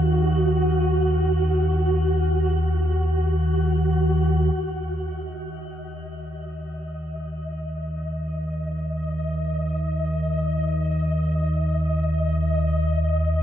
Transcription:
0, 0, Header, 1, 4, 480
1, 0, Start_track
1, 0, Key_signature, -6, "minor"
1, 0, Tempo, 500000
1, 12892, End_track
2, 0, Start_track
2, 0, Title_t, "Synth texture"
2, 0, Program_c, 0, 99
2, 0, Note_on_c, 0, 66, 73
2, 4346, Note_on_c, 0, 75, 76
2, 4396, Note_off_c, 0, 66, 0
2, 12892, Note_off_c, 0, 75, 0
2, 12892, End_track
3, 0, Start_track
3, 0, Title_t, "Ambient pad"
3, 0, Program_c, 1, 92
3, 0, Note_on_c, 1, 63, 66
3, 0, Note_on_c, 1, 66, 66
3, 0, Note_on_c, 1, 77, 80
3, 4366, Note_off_c, 1, 63, 0
3, 4390, Note_off_c, 1, 66, 0
3, 4431, Note_off_c, 1, 77, 0
3, 12892, End_track
4, 0, Start_track
4, 0, Title_t, "Synth drone"
4, 0, Program_c, 2, 95
4, 0, Note_on_c, 2, 39, 55
4, 0, Note_on_c, 2, 51, 56
4, 4363, Note_off_c, 2, 51, 0
4, 4366, Note_off_c, 2, 39, 0
4, 4374, Note_on_c, 2, 51, 66
4, 4378, Note_on_c, 2, 39, 66
4, 12892, Note_off_c, 2, 39, 0
4, 12892, Note_off_c, 2, 51, 0
4, 12892, End_track
0, 0, End_of_file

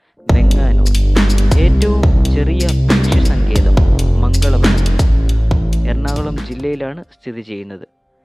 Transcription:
0, 0, Header, 1, 3, 480
1, 0, Start_track
1, 0, Tempo, 434783
1, 323, Time_signature, 4, 2, 24, 8
1, 8853, End_track
2, 0, Start_track
2, 0, Title_t, "Detuned saw bass"
2, 0, Program_c, 0, 39
2, 326, Note_on_c, 0, 31, 98
2, 1654, Note_off_c, 0, 31, 0
2, 1764, Note_on_c, 0, 36, 77
2, 3672, Note_off_c, 0, 36, 0
2, 3685, Note_on_c, 0, 31, 85
2, 4153, Note_off_c, 0, 31, 0
2, 4165, Note_on_c, 0, 29, 102
2, 5493, Note_off_c, 0, 29, 0
2, 5605, Note_on_c, 0, 33, 80
2, 7672, Note_on_c, 0, 29, 83
2, 7688, Note_off_c, 0, 33, 0
2, 7992, Note_off_c, 0, 29, 0
2, 8853, End_track
3, 0, Start_track
3, 0, Title_t, "Drums"
3, 325, Note_on_c, 9, 36, 121
3, 436, Note_off_c, 9, 36, 0
3, 565, Note_on_c, 9, 42, 84
3, 675, Note_off_c, 9, 42, 0
3, 951, Note_on_c, 9, 82, 76
3, 1045, Note_on_c, 9, 46, 86
3, 1062, Note_off_c, 9, 82, 0
3, 1155, Note_off_c, 9, 46, 0
3, 1286, Note_on_c, 9, 38, 121
3, 1286, Note_on_c, 9, 39, 97
3, 1397, Note_off_c, 9, 38, 0
3, 1397, Note_off_c, 9, 39, 0
3, 1433, Note_on_c, 9, 82, 64
3, 1526, Note_on_c, 9, 42, 77
3, 1543, Note_off_c, 9, 82, 0
3, 1636, Note_off_c, 9, 42, 0
3, 1672, Note_on_c, 9, 42, 39
3, 1672, Note_on_c, 9, 82, 61
3, 1673, Note_on_c, 9, 36, 103
3, 1782, Note_off_c, 9, 42, 0
3, 1782, Note_off_c, 9, 82, 0
3, 1783, Note_off_c, 9, 36, 0
3, 2007, Note_on_c, 9, 42, 82
3, 2117, Note_off_c, 9, 42, 0
3, 2246, Note_on_c, 9, 36, 124
3, 2356, Note_off_c, 9, 36, 0
3, 2486, Note_on_c, 9, 42, 81
3, 2596, Note_off_c, 9, 42, 0
3, 2874, Note_on_c, 9, 82, 75
3, 2966, Note_on_c, 9, 46, 85
3, 2984, Note_off_c, 9, 82, 0
3, 3077, Note_off_c, 9, 46, 0
3, 3204, Note_on_c, 9, 38, 124
3, 3204, Note_on_c, 9, 39, 96
3, 3314, Note_off_c, 9, 38, 0
3, 3314, Note_off_c, 9, 39, 0
3, 3354, Note_on_c, 9, 82, 63
3, 3445, Note_on_c, 9, 36, 107
3, 3446, Note_on_c, 9, 42, 75
3, 3464, Note_off_c, 9, 82, 0
3, 3556, Note_off_c, 9, 36, 0
3, 3557, Note_off_c, 9, 42, 0
3, 3592, Note_on_c, 9, 42, 39
3, 3592, Note_on_c, 9, 82, 59
3, 3702, Note_off_c, 9, 42, 0
3, 3702, Note_off_c, 9, 82, 0
3, 3925, Note_on_c, 9, 36, 62
3, 3927, Note_on_c, 9, 42, 80
3, 3927, Note_on_c, 9, 82, 57
3, 4035, Note_off_c, 9, 36, 0
3, 4037, Note_off_c, 9, 42, 0
3, 4037, Note_off_c, 9, 82, 0
3, 4165, Note_on_c, 9, 36, 127
3, 4275, Note_off_c, 9, 36, 0
3, 4405, Note_on_c, 9, 42, 78
3, 4515, Note_off_c, 9, 42, 0
3, 4791, Note_on_c, 9, 82, 78
3, 4884, Note_on_c, 9, 46, 85
3, 4902, Note_off_c, 9, 82, 0
3, 4994, Note_off_c, 9, 46, 0
3, 5125, Note_on_c, 9, 38, 127
3, 5125, Note_on_c, 9, 39, 97
3, 5235, Note_off_c, 9, 38, 0
3, 5235, Note_off_c, 9, 39, 0
3, 5273, Note_on_c, 9, 82, 65
3, 5366, Note_on_c, 9, 42, 77
3, 5384, Note_off_c, 9, 82, 0
3, 5476, Note_off_c, 9, 42, 0
3, 5512, Note_on_c, 9, 36, 112
3, 5512, Note_on_c, 9, 42, 38
3, 5512, Note_on_c, 9, 82, 62
3, 5623, Note_off_c, 9, 36, 0
3, 5623, Note_off_c, 9, 42, 0
3, 5623, Note_off_c, 9, 82, 0
3, 5843, Note_on_c, 9, 42, 75
3, 5953, Note_off_c, 9, 42, 0
3, 6084, Note_on_c, 9, 36, 125
3, 6195, Note_off_c, 9, 36, 0
3, 6324, Note_on_c, 9, 42, 76
3, 6434, Note_off_c, 9, 42, 0
3, 6711, Note_on_c, 9, 82, 83
3, 6802, Note_on_c, 9, 46, 83
3, 6804, Note_on_c, 9, 36, 66
3, 6821, Note_off_c, 9, 82, 0
3, 6913, Note_off_c, 9, 46, 0
3, 6915, Note_off_c, 9, 36, 0
3, 7042, Note_on_c, 9, 38, 126
3, 7042, Note_on_c, 9, 39, 93
3, 7153, Note_off_c, 9, 38, 0
3, 7153, Note_off_c, 9, 39, 0
3, 7191, Note_on_c, 9, 82, 65
3, 7282, Note_on_c, 9, 42, 75
3, 7284, Note_on_c, 9, 36, 106
3, 7301, Note_off_c, 9, 82, 0
3, 7392, Note_off_c, 9, 42, 0
3, 7394, Note_off_c, 9, 36, 0
3, 7432, Note_on_c, 9, 42, 36
3, 7432, Note_on_c, 9, 82, 65
3, 7542, Note_off_c, 9, 42, 0
3, 7542, Note_off_c, 9, 82, 0
3, 7764, Note_on_c, 9, 36, 63
3, 7766, Note_on_c, 9, 42, 75
3, 7766, Note_on_c, 9, 82, 59
3, 7874, Note_off_c, 9, 36, 0
3, 7876, Note_off_c, 9, 42, 0
3, 7876, Note_off_c, 9, 82, 0
3, 8853, End_track
0, 0, End_of_file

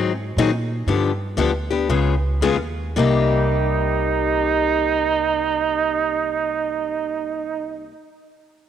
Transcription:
0, 0, Header, 1, 4, 480
1, 0, Start_track
1, 0, Key_signature, -3, "minor"
1, 0, Tempo, 496689
1, 838, Time_signature, 4, 2, 24, 8
1, 1326, Tempo, 525394
1, 2286, Tempo, 559180
1, 7664, End_track
2, 0, Start_track
2, 0, Title_t, "Soprano saxophone"
2, 0, Program_c, 0, 64
2, 2753, Note_on_c, 0, 63, 60
2, 6961, Note_off_c, 0, 63, 0
2, 7664, End_track
3, 0, Start_track
3, 0, Title_t, "Steel-string acoustic guitar"
3, 0, Program_c, 1, 25
3, 0, Note_on_c, 1, 51, 69
3, 0, Note_on_c, 1, 54, 73
3, 0, Note_on_c, 1, 60, 67
3, 0, Note_on_c, 1, 63, 72
3, 0, Note_on_c, 1, 68, 72
3, 104, Note_off_c, 1, 51, 0
3, 107, Note_off_c, 1, 54, 0
3, 107, Note_off_c, 1, 60, 0
3, 110, Note_off_c, 1, 63, 0
3, 111, Note_off_c, 1, 68, 0
3, 369, Note_on_c, 1, 54, 107
3, 371, Note_on_c, 1, 51, 90
3, 372, Note_on_c, 1, 60, 94
3, 376, Note_on_c, 1, 63, 106
3, 377, Note_on_c, 1, 68, 97
3, 479, Note_off_c, 1, 54, 0
3, 480, Note_off_c, 1, 51, 0
3, 481, Note_off_c, 1, 60, 0
3, 483, Note_off_c, 1, 63, 0
3, 483, Note_off_c, 1, 68, 0
3, 847, Note_on_c, 1, 50, 60
3, 850, Note_on_c, 1, 62, 67
3, 851, Note_on_c, 1, 53, 57
3, 851, Note_on_c, 1, 59, 62
3, 858, Note_on_c, 1, 67, 70
3, 1064, Note_off_c, 1, 50, 0
3, 1066, Note_off_c, 1, 62, 0
3, 1067, Note_off_c, 1, 53, 0
3, 1067, Note_off_c, 1, 59, 0
3, 1070, Note_off_c, 1, 67, 0
3, 1323, Note_on_c, 1, 50, 77
3, 1330, Note_on_c, 1, 53, 87
3, 1336, Note_on_c, 1, 59, 83
3, 1336, Note_on_c, 1, 67, 97
3, 1337, Note_on_c, 1, 62, 91
3, 1438, Note_off_c, 1, 50, 0
3, 1442, Note_off_c, 1, 53, 0
3, 1445, Note_off_c, 1, 59, 0
3, 1445, Note_off_c, 1, 62, 0
3, 1445, Note_off_c, 1, 67, 0
3, 1630, Note_on_c, 1, 67, 60
3, 1640, Note_on_c, 1, 62, 56
3, 1645, Note_on_c, 1, 59, 50
3, 1793, Note_off_c, 1, 67, 0
3, 1794, Note_off_c, 1, 59, 0
3, 1799, Note_off_c, 1, 62, 0
3, 1804, Note_on_c, 1, 49, 76
3, 1804, Note_on_c, 1, 65, 77
3, 1805, Note_on_c, 1, 56, 68
3, 1805, Note_on_c, 1, 59, 74
3, 1810, Note_on_c, 1, 68, 81
3, 2023, Note_off_c, 1, 49, 0
3, 2023, Note_off_c, 1, 56, 0
3, 2023, Note_off_c, 1, 65, 0
3, 2024, Note_off_c, 1, 59, 0
3, 2026, Note_off_c, 1, 68, 0
3, 2285, Note_on_c, 1, 49, 99
3, 2290, Note_on_c, 1, 56, 98
3, 2291, Note_on_c, 1, 68, 95
3, 2293, Note_on_c, 1, 59, 84
3, 2295, Note_on_c, 1, 65, 93
3, 2399, Note_off_c, 1, 49, 0
3, 2401, Note_off_c, 1, 56, 0
3, 2402, Note_off_c, 1, 68, 0
3, 2403, Note_off_c, 1, 59, 0
3, 2404, Note_off_c, 1, 65, 0
3, 2749, Note_on_c, 1, 48, 78
3, 2757, Note_on_c, 1, 55, 77
3, 2762, Note_on_c, 1, 58, 83
3, 2764, Note_on_c, 1, 63, 75
3, 2774, Note_on_c, 1, 67, 92
3, 6991, Note_off_c, 1, 48, 0
3, 6999, Note_off_c, 1, 55, 0
3, 7004, Note_off_c, 1, 58, 0
3, 7006, Note_off_c, 1, 63, 0
3, 7016, Note_off_c, 1, 67, 0
3, 7664, End_track
4, 0, Start_track
4, 0, Title_t, "Upright bass"
4, 0, Program_c, 2, 32
4, 0, Note_on_c, 2, 44, 89
4, 342, Note_off_c, 2, 44, 0
4, 353, Note_on_c, 2, 46, 84
4, 820, Note_off_c, 2, 46, 0
4, 836, Note_on_c, 2, 43, 82
4, 1311, Note_off_c, 2, 43, 0
4, 1319, Note_on_c, 2, 38, 79
4, 1782, Note_off_c, 2, 38, 0
4, 1798, Note_on_c, 2, 37, 80
4, 2268, Note_off_c, 2, 37, 0
4, 2273, Note_on_c, 2, 39, 90
4, 2738, Note_off_c, 2, 39, 0
4, 2751, Note_on_c, 2, 36, 83
4, 6959, Note_off_c, 2, 36, 0
4, 7664, End_track
0, 0, End_of_file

